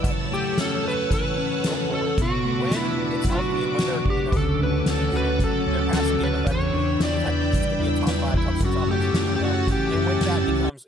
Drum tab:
HH |x-x-x-x-|x-x-x-x-|x-x-x-x-|x-x-x-x-|
SD |--o---o-|--o---o-|--o---o-|--o---o-|
BD |o---o---|o---o--o|o---o---|o---o--o|

HH |x-x-x-x-|
SD |--o---o-|
BD |o---o---|